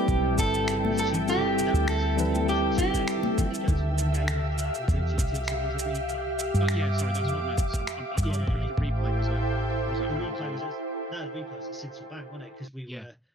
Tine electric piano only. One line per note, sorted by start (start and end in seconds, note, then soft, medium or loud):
0.00 1.26 G3 medium
0.00 1.27 C4 medium
0.00 1.29 E4 medium
0.00 1.30 A4 medium
0.00 1.25 B4 loud
1.26 2.14 G3 medium
1.26 2.14 C4 medium
1.26 2.15 E4 medium
1.26 2.15 A4 medium
2.17 3.64 G3 medium
2.17 3.64 C4 medium
2.17 3.65 E4 medium
2.17 3.65 B4 loud